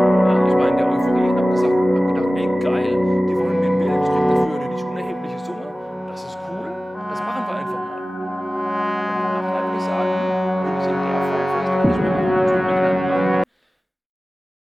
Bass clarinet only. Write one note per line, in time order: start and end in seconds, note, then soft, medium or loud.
3.27 3.90 E3 medium
3.89 4.53 D3 medium
4.51 5.75 E3 medium
5.74 6.97 F#3 medium
6.96 7.90 G#3 loud
8.19 9.43 G#3 loud
9.41 10.65 F#3 loud
10.63 12.80 C#3 loud
13.09 13.44 E3 medium